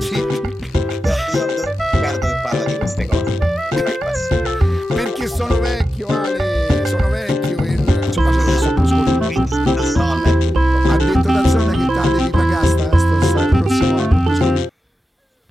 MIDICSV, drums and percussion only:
0, 0, Header, 1, 3, 480
1, 0, Start_track
1, 0, Key_signature, 0, "major"
1, 0, Tempo, 297324
1, 1681, Time_signature, 4, 2, 24, 8
1, 23720, End_track
2, 0, Start_track
2, 0, Title_t, "Two-headed folk drums"
2, 241, Note_on_c, 9, 37, 75
2, 402, Note_off_c, 9, 37, 0
2, 483, Note_on_c, 9, 37, 68
2, 644, Note_off_c, 9, 37, 0
2, 721, Note_on_c, 9, 37, 78
2, 882, Note_off_c, 9, 37, 0
2, 1206, Note_on_c, 9, 36, 69
2, 1206, Note_on_c, 9, 37, 69
2, 1367, Note_off_c, 9, 36, 0
2, 1367, Note_off_c, 9, 37, 0
2, 1437, Note_on_c, 9, 37, 72
2, 1599, Note_off_c, 9, 37, 0
2, 1683, Note_on_c, 9, 37, 76
2, 1685, Note_on_c, 9, 36, 78
2, 1844, Note_off_c, 9, 37, 0
2, 1846, Note_off_c, 9, 36, 0
2, 2166, Note_on_c, 9, 37, 77
2, 2327, Note_off_c, 9, 37, 0
2, 2405, Note_on_c, 9, 37, 75
2, 2566, Note_off_c, 9, 37, 0
2, 2643, Note_on_c, 9, 37, 79
2, 2805, Note_off_c, 9, 37, 0
2, 3121, Note_on_c, 9, 36, 73
2, 3124, Note_on_c, 9, 37, 72
2, 3283, Note_off_c, 9, 36, 0
2, 3285, Note_off_c, 9, 37, 0
2, 3352, Note_on_c, 9, 37, 72
2, 3513, Note_off_c, 9, 37, 0
2, 3581, Note_on_c, 9, 37, 80
2, 3593, Note_on_c, 9, 36, 75
2, 3743, Note_off_c, 9, 37, 0
2, 3754, Note_off_c, 9, 36, 0
2, 4061, Note_on_c, 9, 37, 77
2, 4222, Note_off_c, 9, 37, 0
2, 4298, Note_on_c, 9, 37, 73
2, 4459, Note_off_c, 9, 37, 0
2, 4541, Note_on_c, 9, 37, 80
2, 4702, Note_off_c, 9, 37, 0
2, 5036, Note_on_c, 9, 37, 74
2, 5039, Note_on_c, 9, 36, 75
2, 5197, Note_off_c, 9, 37, 0
2, 5200, Note_off_c, 9, 36, 0
2, 5276, Note_on_c, 9, 37, 73
2, 5438, Note_off_c, 9, 37, 0
2, 5520, Note_on_c, 9, 36, 79
2, 5523, Note_on_c, 9, 37, 73
2, 5682, Note_off_c, 9, 36, 0
2, 5684, Note_off_c, 9, 37, 0
2, 6003, Note_on_c, 9, 37, 77
2, 6164, Note_off_c, 9, 37, 0
2, 6242, Note_on_c, 9, 37, 72
2, 6403, Note_off_c, 9, 37, 0
2, 6484, Note_on_c, 9, 37, 83
2, 6645, Note_off_c, 9, 37, 0
2, 6966, Note_on_c, 9, 36, 73
2, 6968, Note_on_c, 9, 37, 74
2, 7128, Note_off_c, 9, 36, 0
2, 7130, Note_off_c, 9, 37, 0
2, 7205, Note_on_c, 9, 37, 75
2, 7366, Note_off_c, 9, 37, 0
2, 7444, Note_on_c, 9, 37, 77
2, 7447, Note_on_c, 9, 36, 75
2, 7606, Note_off_c, 9, 37, 0
2, 7609, Note_off_c, 9, 36, 0
2, 7926, Note_on_c, 9, 37, 74
2, 8087, Note_off_c, 9, 37, 0
2, 8164, Note_on_c, 9, 37, 75
2, 8326, Note_off_c, 9, 37, 0
2, 8405, Note_on_c, 9, 37, 76
2, 8567, Note_off_c, 9, 37, 0
2, 8886, Note_on_c, 9, 36, 77
2, 8891, Note_on_c, 9, 37, 74
2, 9048, Note_off_c, 9, 36, 0
2, 9052, Note_off_c, 9, 37, 0
2, 9127, Note_on_c, 9, 37, 78
2, 9288, Note_off_c, 9, 37, 0
2, 9366, Note_on_c, 9, 36, 75
2, 9369, Note_on_c, 9, 37, 79
2, 9527, Note_off_c, 9, 36, 0
2, 9531, Note_off_c, 9, 37, 0
2, 9846, Note_on_c, 9, 37, 76
2, 10007, Note_off_c, 9, 37, 0
2, 10091, Note_on_c, 9, 37, 78
2, 10253, Note_off_c, 9, 37, 0
2, 10329, Note_on_c, 9, 37, 84
2, 10491, Note_off_c, 9, 37, 0
2, 10812, Note_on_c, 9, 36, 76
2, 10818, Note_on_c, 9, 37, 76
2, 10974, Note_off_c, 9, 36, 0
2, 10979, Note_off_c, 9, 37, 0
2, 11060, Note_on_c, 9, 37, 75
2, 11221, Note_off_c, 9, 37, 0
2, 11291, Note_on_c, 9, 36, 81
2, 11295, Note_on_c, 9, 37, 81
2, 11452, Note_off_c, 9, 36, 0
2, 11456, Note_off_c, 9, 37, 0
2, 11778, Note_on_c, 9, 37, 75
2, 11940, Note_off_c, 9, 37, 0
2, 12011, Note_on_c, 9, 37, 79
2, 12172, Note_off_c, 9, 37, 0
2, 12252, Note_on_c, 9, 37, 87
2, 12413, Note_off_c, 9, 37, 0
2, 12725, Note_on_c, 9, 37, 75
2, 12729, Note_on_c, 9, 36, 81
2, 12886, Note_off_c, 9, 37, 0
2, 12890, Note_off_c, 9, 36, 0
2, 12961, Note_on_c, 9, 37, 78
2, 13123, Note_off_c, 9, 37, 0
2, 20874, Note_on_c, 9, 36, 86
2, 21035, Note_off_c, 9, 36, 0
2, 21342, Note_on_c, 9, 37, 82
2, 21503, Note_off_c, 9, 37, 0
2, 21824, Note_on_c, 9, 36, 89
2, 21985, Note_off_c, 9, 36, 0
2, 22290, Note_on_c, 9, 37, 81
2, 22451, Note_off_c, 9, 37, 0
2, 22783, Note_on_c, 9, 36, 84
2, 22944, Note_off_c, 9, 36, 0
2, 23262, Note_on_c, 9, 37, 83
2, 23423, Note_off_c, 9, 37, 0
2, 23720, End_track
3, 0, Start_track
3, 0, Title_t, "Drums"
3, 245, Note_on_c, 9, 63, 78
3, 245, Note_on_c, 9, 73, 63
3, 407, Note_off_c, 9, 63, 0
3, 407, Note_off_c, 9, 73, 0
3, 488, Note_on_c, 9, 63, 64
3, 488, Note_on_c, 9, 73, 57
3, 649, Note_off_c, 9, 63, 0
3, 649, Note_off_c, 9, 73, 0
3, 736, Note_on_c, 9, 74, 63
3, 897, Note_off_c, 9, 74, 0
3, 1201, Note_on_c, 9, 63, 71
3, 1203, Note_on_c, 9, 73, 65
3, 1362, Note_off_c, 9, 63, 0
3, 1364, Note_off_c, 9, 73, 0
3, 1451, Note_on_c, 9, 73, 65
3, 1613, Note_off_c, 9, 73, 0
3, 1688, Note_on_c, 9, 74, 62
3, 1850, Note_off_c, 9, 74, 0
3, 2157, Note_on_c, 9, 63, 80
3, 2163, Note_on_c, 9, 73, 61
3, 2319, Note_off_c, 9, 63, 0
3, 2324, Note_off_c, 9, 73, 0
3, 2408, Note_on_c, 9, 73, 62
3, 2569, Note_off_c, 9, 73, 0
3, 2642, Note_on_c, 9, 74, 63
3, 2804, Note_off_c, 9, 74, 0
3, 3120, Note_on_c, 9, 73, 61
3, 3122, Note_on_c, 9, 63, 74
3, 3281, Note_off_c, 9, 73, 0
3, 3283, Note_off_c, 9, 63, 0
3, 3364, Note_on_c, 9, 73, 64
3, 3525, Note_off_c, 9, 73, 0
3, 3592, Note_on_c, 9, 74, 64
3, 3753, Note_off_c, 9, 74, 0
3, 4077, Note_on_c, 9, 73, 68
3, 4079, Note_on_c, 9, 63, 87
3, 4238, Note_off_c, 9, 73, 0
3, 4241, Note_off_c, 9, 63, 0
3, 4313, Note_on_c, 9, 63, 75
3, 4330, Note_on_c, 9, 73, 64
3, 4474, Note_off_c, 9, 63, 0
3, 4492, Note_off_c, 9, 73, 0
3, 4557, Note_on_c, 9, 64, 84
3, 4576, Note_on_c, 9, 74, 64
3, 4718, Note_off_c, 9, 64, 0
3, 4738, Note_off_c, 9, 74, 0
3, 4804, Note_on_c, 9, 64, 69
3, 4965, Note_off_c, 9, 64, 0
3, 5047, Note_on_c, 9, 64, 82
3, 5049, Note_on_c, 9, 73, 64
3, 5208, Note_off_c, 9, 64, 0
3, 5210, Note_off_c, 9, 73, 0
3, 5283, Note_on_c, 9, 64, 74
3, 5295, Note_on_c, 9, 73, 63
3, 5445, Note_off_c, 9, 64, 0
3, 5456, Note_off_c, 9, 73, 0
3, 5524, Note_on_c, 9, 74, 58
3, 5685, Note_off_c, 9, 74, 0
3, 6000, Note_on_c, 9, 73, 64
3, 6004, Note_on_c, 9, 63, 80
3, 6162, Note_off_c, 9, 73, 0
3, 6165, Note_off_c, 9, 63, 0
3, 6240, Note_on_c, 9, 73, 65
3, 6402, Note_off_c, 9, 73, 0
3, 6477, Note_on_c, 9, 74, 62
3, 6638, Note_off_c, 9, 74, 0
3, 6957, Note_on_c, 9, 63, 78
3, 6960, Note_on_c, 9, 73, 63
3, 7118, Note_off_c, 9, 63, 0
3, 7122, Note_off_c, 9, 73, 0
3, 7189, Note_on_c, 9, 73, 65
3, 7350, Note_off_c, 9, 73, 0
3, 7439, Note_on_c, 9, 74, 63
3, 7600, Note_off_c, 9, 74, 0
3, 7908, Note_on_c, 9, 63, 81
3, 7924, Note_on_c, 9, 73, 64
3, 8069, Note_off_c, 9, 63, 0
3, 8085, Note_off_c, 9, 73, 0
3, 8163, Note_on_c, 9, 73, 63
3, 8325, Note_off_c, 9, 73, 0
3, 8402, Note_on_c, 9, 74, 69
3, 8564, Note_off_c, 9, 74, 0
3, 8874, Note_on_c, 9, 63, 72
3, 8882, Note_on_c, 9, 73, 67
3, 9035, Note_off_c, 9, 63, 0
3, 9044, Note_off_c, 9, 73, 0
3, 9123, Note_on_c, 9, 73, 65
3, 9285, Note_off_c, 9, 73, 0
3, 9357, Note_on_c, 9, 74, 63
3, 9519, Note_off_c, 9, 74, 0
3, 9829, Note_on_c, 9, 73, 66
3, 9833, Note_on_c, 9, 63, 85
3, 9991, Note_off_c, 9, 73, 0
3, 9994, Note_off_c, 9, 63, 0
3, 10076, Note_on_c, 9, 73, 63
3, 10238, Note_off_c, 9, 73, 0
3, 10335, Note_on_c, 9, 74, 66
3, 10496, Note_off_c, 9, 74, 0
3, 10808, Note_on_c, 9, 63, 83
3, 10823, Note_on_c, 9, 73, 68
3, 10969, Note_off_c, 9, 63, 0
3, 10984, Note_off_c, 9, 73, 0
3, 11065, Note_on_c, 9, 73, 63
3, 11227, Note_off_c, 9, 73, 0
3, 11294, Note_on_c, 9, 74, 62
3, 11455, Note_off_c, 9, 74, 0
3, 11764, Note_on_c, 9, 73, 65
3, 11767, Note_on_c, 9, 63, 79
3, 11925, Note_off_c, 9, 73, 0
3, 11928, Note_off_c, 9, 63, 0
3, 11999, Note_on_c, 9, 73, 66
3, 12006, Note_on_c, 9, 63, 72
3, 12161, Note_off_c, 9, 73, 0
3, 12167, Note_off_c, 9, 63, 0
3, 12232, Note_on_c, 9, 74, 68
3, 12246, Note_on_c, 9, 63, 100
3, 12394, Note_off_c, 9, 74, 0
3, 12407, Note_off_c, 9, 63, 0
3, 12411, Note_on_c, 9, 63, 96
3, 12563, Note_off_c, 9, 63, 0
3, 12563, Note_on_c, 9, 63, 92
3, 12719, Note_on_c, 9, 73, 71
3, 12725, Note_off_c, 9, 63, 0
3, 12725, Note_on_c, 9, 64, 67
3, 12880, Note_off_c, 9, 73, 0
3, 12886, Note_off_c, 9, 64, 0
3, 12954, Note_on_c, 9, 73, 64
3, 13038, Note_on_c, 9, 64, 73
3, 13116, Note_off_c, 9, 73, 0
3, 13199, Note_off_c, 9, 64, 0
3, 13205, Note_on_c, 9, 63, 30
3, 13212, Note_on_c, 9, 74, 67
3, 13367, Note_off_c, 9, 63, 0
3, 13374, Note_off_c, 9, 74, 0
3, 13678, Note_on_c, 9, 63, 80
3, 13690, Note_on_c, 9, 73, 73
3, 13839, Note_off_c, 9, 63, 0
3, 13851, Note_off_c, 9, 73, 0
3, 13928, Note_on_c, 9, 73, 65
3, 14089, Note_off_c, 9, 73, 0
3, 14161, Note_on_c, 9, 63, 38
3, 14161, Note_on_c, 9, 64, 89
3, 14173, Note_on_c, 9, 74, 74
3, 14322, Note_off_c, 9, 63, 0
3, 14322, Note_off_c, 9, 64, 0
3, 14335, Note_off_c, 9, 74, 0
3, 14641, Note_on_c, 9, 63, 82
3, 14648, Note_on_c, 9, 73, 70
3, 14803, Note_off_c, 9, 63, 0
3, 14809, Note_off_c, 9, 73, 0
3, 14894, Note_on_c, 9, 73, 68
3, 15055, Note_off_c, 9, 73, 0
3, 15121, Note_on_c, 9, 63, 32
3, 15121, Note_on_c, 9, 64, 69
3, 15137, Note_on_c, 9, 74, 68
3, 15282, Note_off_c, 9, 63, 0
3, 15282, Note_off_c, 9, 64, 0
3, 15298, Note_off_c, 9, 74, 0
3, 15593, Note_on_c, 9, 63, 87
3, 15614, Note_on_c, 9, 73, 71
3, 15754, Note_off_c, 9, 63, 0
3, 15775, Note_off_c, 9, 73, 0
3, 15851, Note_on_c, 9, 73, 70
3, 16012, Note_off_c, 9, 73, 0
3, 16080, Note_on_c, 9, 63, 37
3, 16080, Note_on_c, 9, 64, 88
3, 16097, Note_on_c, 9, 74, 70
3, 16241, Note_off_c, 9, 63, 0
3, 16241, Note_off_c, 9, 64, 0
3, 16258, Note_off_c, 9, 74, 0
3, 16557, Note_on_c, 9, 63, 81
3, 16561, Note_on_c, 9, 73, 67
3, 16718, Note_off_c, 9, 63, 0
3, 16723, Note_off_c, 9, 73, 0
3, 16807, Note_on_c, 9, 73, 71
3, 16968, Note_off_c, 9, 73, 0
3, 17038, Note_on_c, 9, 63, 33
3, 17042, Note_on_c, 9, 74, 66
3, 17199, Note_off_c, 9, 63, 0
3, 17204, Note_off_c, 9, 74, 0
3, 17518, Note_on_c, 9, 73, 67
3, 17520, Note_on_c, 9, 63, 82
3, 17679, Note_off_c, 9, 73, 0
3, 17681, Note_off_c, 9, 63, 0
3, 17756, Note_on_c, 9, 73, 68
3, 17918, Note_off_c, 9, 73, 0
3, 17992, Note_on_c, 9, 74, 72
3, 18003, Note_on_c, 9, 63, 35
3, 18003, Note_on_c, 9, 64, 88
3, 18154, Note_off_c, 9, 74, 0
3, 18165, Note_off_c, 9, 63, 0
3, 18165, Note_off_c, 9, 64, 0
3, 18473, Note_on_c, 9, 73, 74
3, 18487, Note_on_c, 9, 63, 87
3, 18635, Note_off_c, 9, 73, 0
3, 18649, Note_off_c, 9, 63, 0
3, 18710, Note_on_c, 9, 73, 66
3, 18871, Note_off_c, 9, 73, 0
3, 18954, Note_on_c, 9, 74, 68
3, 18968, Note_on_c, 9, 63, 32
3, 18968, Note_on_c, 9, 64, 64
3, 19115, Note_off_c, 9, 74, 0
3, 19129, Note_off_c, 9, 63, 0
3, 19129, Note_off_c, 9, 64, 0
3, 19432, Note_on_c, 9, 73, 71
3, 19442, Note_on_c, 9, 63, 84
3, 19593, Note_off_c, 9, 73, 0
3, 19604, Note_off_c, 9, 63, 0
3, 19677, Note_on_c, 9, 73, 69
3, 19839, Note_off_c, 9, 73, 0
3, 19918, Note_on_c, 9, 74, 73
3, 19924, Note_on_c, 9, 63, 35
3, 19924, Note_on_c, 9, 64, 91
3, 20079, Note_off_c, 9, 74, 0
3, 20085, Note_off_c, 9, 63, 0
3, 20085, Note_off_c, 9, 64, 0
3, 20396, Note_on_c, 9, 63, 82
3, 20396, Note_on_c, 9, 64, 67
3, 20399, Note_on_c, 9, 73, 72
3, 20557, Note_off_c, 9, 63, 0
3, 20557, Note_off_c, 9, 64, 0
3, 20561, Note_off_c, 9, 73, 0
3, 20624, Note_on_c, 9, 73, 67
3, 20786, Note_off_c, 9, 73, 0
3, 20876, Note_on_c, 9, 63, 34
3, 20879, Note_on_c, 9, 74, 67
3, 21037, Note_off_c, 9, 63, 0
3, 21040, Note_off_c, 9, 74, 0
3, 21348, Note_on_c, 9, 63, 92
3, 21351, Note_on_c, 9, 73, 70
3, 21509, Note_off_c, 9, 63, 0
3, 21512, Note_off_c, 9, 73, 0
3, 21594, Note_on_c, 9, 73, 71
3, 21755, Note_off_c, 9, 73, 0
3, 21830, Note_on_c, 9, 63, 35
3, 21830, Note_on_c, 9, 64, 90
3, 21835, Note_on_c, 9, 74, 70
3, 21991, Note_off_c, 9, 63, 0
3, 21991, Note_off_c, 9, 64, 0
3, 21997, Note_off_c, 9, 74, 0
3, 22306, Note_on_c, 9, 63, 81
3, 22316, Note_on_c, 9, 73, 74
3, 22468, Note_off_c, 9, 63, 0
3, 22477, Note_off_c, 9, 73, 0
3, 22557, Note_on_c, 9, 73, 69
3, 22718, Note_off_c, 9, 73, 0
3, 22790, Note_on_c, 9, 63, 33
3, 22790, Note_on_c, 9, 64, 66
3, 22791, Note_on_c, 9, 74, 67
3, 22951, Note_off_c, 9, 63, 0
3, 22951, Note_off_c, 9, 64, 0
3, 22952, Note_off_c, 9, 74, 0
3, 23259, Note_on_c, 9, 63, 83
3, 23277, Note_on_c, 9, 73, 71
3, 23421, Note_off_c, 9, 63, 0
3, 23439, Note_off_c, 9, 73, 0
3, 23511, Note_on_c, 9, 73, 69
3, 23672, Note_off_c, 9, 73, 0
3, 23720, End_track
0, 0, End_of_file